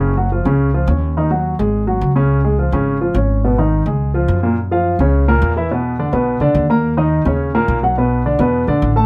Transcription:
Already playing: F#1 C#3 C#4
0.17 F#3 F#4
0.32 F3 F4
0.45 C#2 C#3 C#4
0.74 F3 F4
0.88 D#2 C#4 C#5
1.17 D#3 D#4
1.31 F#3 F#4
1.59 G#1 G#3 G#4
1.87 F#3 F#4
2.01 C#2
2.16 C#3 C#4
2.44 G#3 G#4
2.59 F3 F4
2.72 G#1 C#3 C#4
3.01 F3 F4
3.14 G#1 C#4 C#5
3.44 B2 B3
3.58 D#3 D#4
3.86 C#2 G#3 G#4
4.14 F3 F4
4.28 F#2
4.43 A#2 A#3
4.71 F3 F4 F5
4.99 C#2 C#3 C#4 C#5
5.28 A#2 A#3 A#4
5.42 E2
5.57 E3 E4 E5
5.71 B2 B3 B4
5.99 D3 D4 D5
6.13 B1 B2 B3 B4
6.40 C#2 D3 D4 D5
6.55 D#2
6.70 A#3 A#4 A#5
6.97 D#3 D#4 D#5
7.25 D#2 C#3 C#4 C#5
7.55 A#2 A#3 A#4
7.68 B1
7.83 F#3 F#4 F#5
7.98 B2 B3 B4
8.26 D3 D4 D5
8.39 E2 B2 B3 B4
8.67 A#1 D3 D4 D5
8.82 A1
8.96 A3 A4 A5

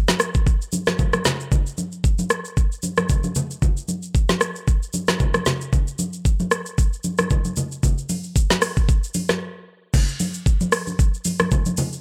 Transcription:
0.08 snare, high conga, shaker
0.20 cross-stick, shaker
0.34 kick, shaker
0.47 kick, shaker
0.62 shaker
0.72 high conga, shaker
0.87 cross-stick, snare, high conga, shaker
0.99 kick, low conga, shaker
1.13 cross-stick, high conga, shaker
1.25 snare, low conga, shaker
1.40 shaker
1.52 kick, low conga, shaker
1.66 shaker
1.78 high conga, shaker
1.92 shaker
2.04 kick, shaker
2.19 high conga, shaker
2.30 cross-stick, shaker
2.45 shaker
2.57 kick, shaker
2.72 shaker
2.83 high conga, shaker
2.97 cross-stick, high conga, shaker
3.09 kick, low conga, shaker
3.24 high conga, shaker
3.35 low conga, shaker
3.51 shaker
3.62 kick, low conga, shaker
3.77 shaker
3.88 high conga, shaker
4.03 shaker
4.15 kick, shaker
4.29 snare, high conga, shaker
4.41 cross-stick, shaker
4.56 shaker
4.68 kick, shaker
4.83 shaker
4.93 high conga, shaker
5.08 cross-stick, snare, high conga, shaker
5.20 kick, low conga, shaker
5.34 cross-stick, high conga, shaker
5.46 snare, low conga, shaker
5.61 shaker
5.73 kick, low conga, shaker
5.87 shaker
5.99 high conga, shaker
6.13 shaker
6.25 kick, shaker
6.40 high conga, shaker
6.51 cross-stick, shaker
6.66 shaker
6.78 kick, shaker
6.93 shaker
7.04 high conga, shaker
7.18 cross-stick, high conga, shaker
7.30 kick, low conga, shaker
7.45 high conga, shaker
7.56 low conga, shaker
7.72 shaker
7.83 kick, low conga, shaker
7.98 shaker
8.09 open hi-hat, high conga, shaker
8.24 shaker
8.36 kick, shaker
8.50 snare, high conga, shaker
8.62 cross-stick, open hi-hat, shaker
8.77 kick, shaker
8.89 kick, shaker
9.04 shaker
9.14 open hi-hat, high conga, shaker
9.29 cross-stick, snare, high conga, shaker
9.94 kick, crash, low conga, shaker
10.08 shaker
10.20 open hi-hat, high conga, shaker
10.34 shaker
10.46 kick, shaker
10.61 high conga, shaker
10.72 cross-stick, open hi-hat, shaker
10.87 high conga, shaker
10.99 kick, shaker
11.14 shaker
11.25 open hi-hat, high conga, shaker
11.39 cross-stick, high conga, shaker
11.51 kick, low conga, shaker
11.66 high conga, shaker
11.77 open hi-hat, low conga, shaker
11.93 shaker

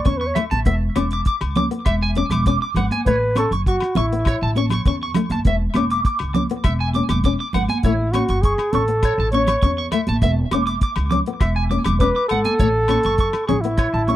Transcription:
0.00 D5
0.05 E2 C#4 C#5 C#6, kick, closed hi-hat
0.18 B4 C#6
0.27 C#5
0.35 A3 E5, cross-stick, closed hi-hat, low conga, low agogo
0.51 A1 A5, closed hi-hat, high conga
0.65 E1 B3 E5, kick, closed hi-hat
0.96 E1 C#4 D6, cross-stick, closed hi-hat, high conga, low agogo
1.11 D6, closed hi-hat
1.25 D6, kick, closed hi-hat
1.41 C#2, cross-stick, low agogo
1.56 C#4 D6, closed hi-hat, high conga, low conga
1.71 B3, closed hi-hat
1.86 E1 E5, kick, cross-stick, closed hi-hat, low agogo
2.02 G#5
2.15 C#4 D6, closed hi-hat, high conga
2.30 E1 D6, cross-stick, closed hi-hat, low conga, low agogo
2.46 C#4 D6, kick, closed hi-hat
2.62 D6
2.75 G#1 B3 F#5, closed hi-hat, low conga, low agogo
2.91 G#5, closed hi-hat, high conga
3.06 A1 A3 B4 C#5, kick, closed hi-hat
3.35 C#4 A4 C#6, cross-stick, closed hi-hat, high conga, low agogo
3.51 F#1 C#6, closed hi-hat
3.66 F#4 C#6, kick, closed hi-hat
3.80 cross-stick, low agogo
3.95 A1 E4 C#6, closed hi-hat, high conga, low conga
4.12 B3, closed hi-hat
4.25 C#5, kick, cross-stick, closed hi-hat, low agogo
4.42 A1 A5
4.56 C#4 C#6, closed hi-hat, high conga
4.70 C#6, cross-stick, closed hi-hat, low conga, low agogo
4.85 E2 C#4 C#6, kick, closed hi-hat
5.03 C#6
5.14 A3, muted clean electric guitar stroke, cross-stick, closed hi-hat, low conga, low agogo
5.30 F#1 A5, closed hi-hat, high conga
5.45 E1 B3 E5, kick, closed hi-hat
5.74 E1 C#4 D6, cross-stick, closed hi-hat, high conga, low agogo
5.90 D6, closed hi-hat
6.05 D6, kick, closed hi-hat
6.19 C#2, cross-stick, low agogo
6.35 C#4 D6, closed hi-hat, high conga, low conga
6.50 B3, closed hi-hat
6.64 E1 E5, kick, cross-stick, closed hi-hat, low agogo
6.80 G#5
6.94 C#4 D6, closed hi-hat, high conga
7.09 E1 D6, cross-stick, closed hi-hat, high conga, low conga, low agogo
7.24 C#4 D6, kick, closed hi-hat
7.40 D6
7.53 G#1 B3 F#5, closed hi-hat, low conga, low agogo
7.69 G#5, closed hi-hat, high conga
7.83 A1 A3 E4 C#5, kick, closed hi-hat
8.12 C#4 F#4 C#6, cross-stick, closed hi-hat, high conga, low agogo
8.29 F#1 C#6, closed hi-hat
8.42 G#4 C#6, kick, closed hi-hat
8.58 cross-stick, low agogo
8.72 A1 C#4 A4 C#6, closed hi-hat, high conga, low conga
8.88 B3, closed hi-hat
9.03 C#5, kick, cross-stick, closed hi-hat, low agogo
9.18 A1 A5
9.32 C#4 C#5 C#6, closed hi-hat, high conga
9.47 C#6, cross-stick, closed hi-hat, low conga, low agogo
9.62 E2 C#4 C#6, kick, closed hi-hat
9.78 C#6
9.92 A3 E5, cross-stick, closed hi-hat, low conga, low agogo
10.07 A1 A5, closed hi-hat, high conga
10.22 E1 B3 E5, kick, closed hi-hat
10.51 E1 C#4 D6, cross-stick, closed hi-hat, high conga, low agogo
10.67 D6, closed hi-hat
10.81 D6, kick, closed hi-hat
10.96 C#2, cross-stick, low agogo
11.11 C#4 D6, closed hi-hat, high conga, low conga
11.26 B3, closed hi-hat
11.41 E1 E5, kick, cross-stick, closed hi-hat, low agogo
11.56 G#5
11.71 C#4 D6, closed hi-hat, high conga
11.84 E1 D6, cross-stick, closed hi-hat, low conga, low agogo
12.00 C#4 B4 D6, kick, closed hi-hat
12.16 D6
12.29 G#1 B3 A4 F#5, closed hi-hat, low agogo
12.45 G#5, closed hi-hat, high conga
12.59 A1 A3 C#5, kick, closed hi-hat
12.88 C#4 C#6, cross-stick, closed hi-hat, high conga, low agogo
13.03 F#1 C#6, closed hi-hat
13.18 C#6, kick, closed hi-hat
13.33 cross-stick, low agogo
13.47 A1 C#4 G#4 C#6, closed hi-hat, high conga, low conga
13.61 B3 E4, closed hi-hat
13.78 C#5, kick, cross-stick, closed hi-hat, low agogo
13.94 A1 A5
14.08 C#4 C#6, closed hi-hat, high conga

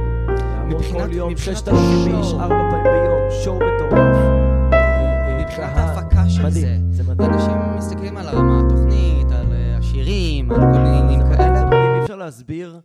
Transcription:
Already playing: A#1 G3 A#3 D4 F4 A#4 C5
0.28 G4
1.70 G1 F3 A#3 C#4 F4
2.50 G#4
2.85 C5
3.61 A#4
3.91 C2 G#3 A#3 C4 E4
3.96 C5
4.72 E5
5.40 D#2
5.77 E2
6.12 F2
7.19 G#3 A#3
7.26 D#4 G4
8.32 C2 A#3 C4 F4
9.43 A#1
10.51 A#3 C4
10.55 C2 D#4
10.62 F#4
11.39 F#4
11.67 C3
11.72 A#4

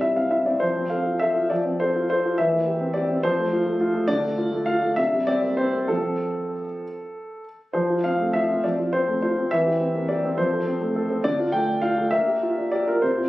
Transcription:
Already playing: C3 G3 D5
0.01 E4 E5
0.16 C4 F5
0.31 E4 E5
0.46 C4 D5
0.60 F3 C5
0.77 C4
0.90 A4 F5
1.06 F4
1.19 A4 E5
1.36 F4
1.50 F3 D5
1.66 C4
1.80 A4 C5
1.96 F4
2.10 A4 C5
2.25 F4
2.38 E3 E5
2.53 A#3
2.67 G4
2.81 C4
2.94 G4 D5
3.10 C4
3.23 F3 C5
3.39 A3
3.53 F4
3.66 A3
3.81 F4
3.94 A3
4.08 D3 D5
4.24 A3
4.38 F4
4.52 A3
4.66 F4 F5
4.82 A3
4.96 C3 E5
5.13 G3
5.27 C4 D5
5.43 A#3
5.57 C4 C5
5.75 A#3
5.88 F3 C4 F4 A4
7.73 F3 C5
7.90 F4
8.04 C4 F5
8.19 A3
8.33 F4 E5
8.50 C4
8.64 F3 D5
8.79 F4
8.93 C4 C5
9.08 A3
9.22 F4 C5
9.38 C4
9.51 E3 E5
9.66 G4
9.81 C4
9.96 A#3
10.09 G4 D5
10.25 C4
10.38 F3 C5
10.53 A4
10.67 C4
10.81 A3
10.96 A4
11.10 C4
11.24 D3 D5
11.39 F4
11.52 A3 G5
11.68 D4
11.82 F4 F5
11.98 A3
12.11 A#3 E5
12.27 G4
12.43 F4
12.57 D4
12.72 G4 D5
12.88 F4 A#4
13.02 C3 C5
13.18 F4

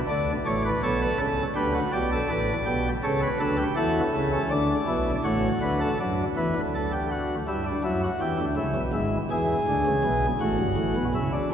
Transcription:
0.09 D2 D3 D4 D5
0.46 A1 A2 C#5 D5
0.65 B4
0.83 B1 B2 A4 C#5
1.02 B4
1.19 C#2 C#3 A4
1.56 D2 D3 G4 B4
1.74 F#4
1.93 B1 B2 G4 D5
2.12 A4
2.30 A1 A2 B4
2.66 B1 B2 G4
3.04 C#2 C#3 A4 C#5
3.22 B4
3.40 D2 D3 A4 B4
3.58 G4
3.76 E2 E3 F#4 A4
4.14 C#2 C#3 E4
4.33 C#4
4.51 D2 D3 D4 D5
4.88 B1 B2 E4
5.24 A1 A2 F#4 C#5
5.62 D2 D3 B4
5.81 A4
6.00 F#2 F#3 D4
6.37 E2 E3 B4
6.56 D2 D3
6.75 A4
6.93 G4
7.11 F#4
7.48 G2 G3 E4
7.66 D4
7.84 F#2 F#3 E4
8.03 F#4
8.21 E2 E3 G4
8.39 D2 D3
8.57 C#2 C#3 E4
8.76 B1 B2
8.93 G#1 G#2 E4
9.31 E2 E3 G#4
9.68 D2 D3
9.86 C#2 C#3
10.04 B1 B2
10.41 A1 A2 F#4
10.59 G1 G2
10.77 A1 A2
10.96 B1 B2
11.15 C#2 C#3 E4
11.33 D4

